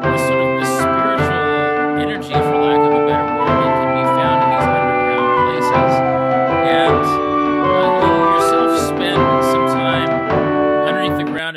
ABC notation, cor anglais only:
X:1
M:3/4
L:1/8
Q:1/4=158
K:Dmix
V:1 name="Cor anglais"
c3 G E2 | D4 z2 | A4 A2 | E2 E4 |
D4 D2 | E2 E2 E2 | F6 | G2 G3 z |
E4 E2 | F4- F z |]